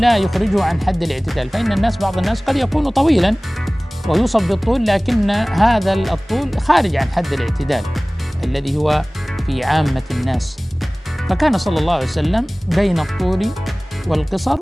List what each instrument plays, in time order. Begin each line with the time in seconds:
0.10 fingered electric bass E1, clav B3 D4 F#4 C#5, open hi-hat
0.23 fingered electric bass E1, clap, closed hi-hat
0.34 fingered electric bass E2, kick, clap, closed hi-hat
0.46 clav B3 D4 F#4 A4, closed hi-hat
0.57 fingered electric bass E1, clav B3 D4 F#4 G#4, open hi-hat
0.70 fingered electric bass E1, closed hi-hat
0.81 fingered electric bass F#2, clav A3 C#4 E4 G#4, kick, closed hi-hat
0.94 closed hi-hat
1.05 fingered electric bass F#1, open hi-hat
1.18 fingered electric bass F#1, closed hi-hat
1.29 fingered electric bass F#2, kick, clap, closed hi-hat
1.42 closed hi-hat
1.52 fingered electric bass F#1, clav A3 C#4 E4 G#4, open hi-hat
1.65 fingered electric bass F#1, clav A3 C#4 E4 A4, closed hi-hat
1.77 fingered electric bass F#2, clav C#4 E4, kick, clap, closed hi-hat
1.90 closed hi-hat
2.00 fingered electric bass F#1, open hi-hat
2.13 fingered electric bass F#1, clav A3 C#4 E4 B4, closed hi-hat
2.24 fingered electric bass F#2, kick, clap, closed hi-hat
2.37 closed hi-hat
2.48 fingered electric bass F#1, clav A3 C#4 E4 G#4, open hi-hat
2.61 fingered electric bass F#1, closed hi-hat
2.72 fingered electric bass E2, clav B3 D4 F#4 A4, kick, closed hi-hat
2.85 closed hi-hat
2.96 fingered electric bass E1, open hi-hat
3.09 fingered electric bass E1, closed hi-hat
3.20 fingered electric bass E2, kick, clap, closed hi-hat
3.32 closed hi-hat
3.43 fingered electric bass E1, clav B3 D4 F#4 A4, clap, open hi-hat
3.56 fingered electric bass E1, clav B3 D4 F#4 B4, closed hi-hat
3.67 fingered electric bass E2, kick, closed hi-hat
3.80 closed hi-hat
3.91 fingered electric bass E1, open hi-hat
4.04 fingered electric bass E1, clav B3 D4 F#4 C#5, closed hi-hat
4.15 kick, clap, closed hi-hat
4.28 closed hi-hat
4.39 fingered electric bass E1, clav B3 D4 F#4 A4, open hi-hat
4.52 fingered electric bass E1, closed hi-hat
4.62 fingered electric bass F#2, clav A3 C#4 E4 G#4, kick, closed hi-hat
4.75 closed hi-hat
4.86 fingered electric bass F#1, open hi-hat
4.99 fingered electric bass F#1, closed hi-hat
5.10 fingered electric bass F#2, kick, clap, closed hi-hat
5.23 closed hi-hat
5.33 fingered electric bass F#1, clav A3 C#4 E4 G#4, open hi-hat
5.46 fingered electric bass F#1, clav A3 C#4 E4 A4, closed hi-hat
5.57 fingered electric bass F#2, clav A3 C#4 G#4, kick, clap, closed hi-hat
5.71 closed hi-hat
5.82 fingered electric bass F#1, open hi-hat
5.94 fingered electric bass F#1, clav A3 C#4 E4 B4, closed hi-hat
6.05 fingered electric bass F#2, kick, clap, closed hi-hat
6.18 closed hi-hat
6.29 fingered electric bass F#1, clav A3 C#4 E4 G#4, open hi-hat
6.42 fingered electric bass F#1, closed hi-hat
6.53 fingered electric bass E2, clav B3 D4 F#4 A4, kick, closed hi-hat
6.66 closed hi-hat
6.77 fingered electric bass E1, open hi-hat
6.90 fingered electric bass E1, closed hi-hat
7.01 fingered electric bass E2, kick, clap, closed hi-hat
7.13 closed hi-hat
7.24 fingered electric bass E1, clav B3 D4 F#4 A4, clap, open hi-hat
7.37 fingered electric bass E1, clav B3 D4 F#4 B4, closed hi-hat
7.47 fingered electric bass E2, clav B3 D4 F#4 A4, kick, closed hi-hat
7.61 closed hi-hat
7.72 fingered electric bass E1, open hi-hat
7.84 fingered electric bass E1, clav B3 D4 F#4 C#5, closed hi-hat
7.96 fingered electric bass E2, kick, clap, closed hi-hat
8.09 closed hi-hat
8.19 fingered electric bass E1, clav B3 D4 F#4 A4, open hi-hat
8.32 fingered electric bass E1, closed hi-hat
8.43 fingered electric bass F#2, clav A3 C#4 E4 G#4, kick, closed hi-hat
8.56 closed hi-hat
8.67 fingered electric bass F#1, open hi-hat
8.80 fingered electric bass F#1, closed hi-hat
8.91 fingered electric bass F#2, kick, clap, closed hi-hat
9.04 closed hi-hat
9.15 fingered electric bass F#1, clav A3 C#4 E4 G#4, open hi-hat
9.27 fingered electric bass F#1, clav A3 C#4 E4 A4, closed hi-hat
9.39 fingered electric bass F#2, kick, clap, closed hi-hat
9.52 closed hi-hat
9.62 fingered electric bass F#1, open hi-hat
9.75 fingered electric bass F#1, clav A3 C#4 E4 B4, closed hi-hat
9.86 fingered electric bass F#2, kick, clap, closed hi-hat
9.99 closed hi-hat
10.10 fingered electric bass F#1, clav A3 C#4 E4 G#4, open hi-hat
10.23 fingered electric bass F#1, closed hi-hat
10.34 fingered electric bass E2, clav B3 D4 F#4 A4, kick, closed hi-hat
10.47 closed hi-hat
10.58 fingered electric bass E1, open hi-hat
10.71 fingered electric bass E1, closed hi-hat
10.82 fingered electric bass E2, kick, clap, closed hi-hat
10.95 closed hi-hat
11.05 fingered electric bass E1, clav B3 D4 F#4 A4, clap, open hi-hat
11.18 fingered electric bass E1, clav B3 D4 F#4 B4, closed hi-hat
11.29 fingered electric bass E2, clav B3 D4 F#4, kick, closed hi-hat
11.42 closed hi-hat
11.53 fingered electric bass E1, open hi-hat
11.66 fingered electric bass E1, clav B3 D4 F#4 C#5, closed hi-hat
11.77 fingered electric bass E2, kick, clap, closed hi-hat
11.90 closed hi-hat
12.01 fingered electric bass E1, clav B3 D4 F#4 A4, open hi-hat
12.14 fingered electric bass E1, closed hi-hat
12.24 fingered electric bass F#2, clav A3 C#4 E4 G#4, kick, closed hi-hat
12.38 closed hi-hat
12.48 fingered electric bass F#1, open hi-hat
12.61 fingered electric bass F#1, closed hi-hat
12.72 fingered electric bass F#2, kick, clap, closed hi-hat
12.85 closed hi-hat
12.95 fingered electric bass F#1, clav A3 C#4 E4 G#4, open hi-hat
13.08 fingered electric bass F#1, clav A3 C#4 E4 A4, closed hi-hat
13.20 fingered electric bass F#2, kick, clap, closed hi-hat
13.33 closed hi-hat
13.43 fingered electric bass F#1, open hi-hat
13.56 fingered electric bass F#1, clav A3 C#4 E4 B4, closed hi-hat
13.67 fingered electric bass F#2, kick, clap, closed hi-hat
13.80 closed hi-hat
13.91 fingered electric bass F#1, clav A3 C#4 E4 G#4, open hi-hat
14.04 fingered electric bass F#1, closed hi-hat
14.14 fingered electric bass E2, clav B3 D4 F#4 A4, kick, closed hi-hat
14.27 closed hi-hat
14.38 fingered electric bass E1, open hi-hat
14.51 fingered electric bass E1, closed hi-hat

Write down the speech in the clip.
لا يخرجه عن حد الاعتدال، فإن الناس بعض الناس قد يكون طويلا ويوصف بالطول لكن هذا الطول خارج عن حد الاعتدال الذي هو في عامة الناس. فكان صلى الله عليه وسلم بين الطول والقصر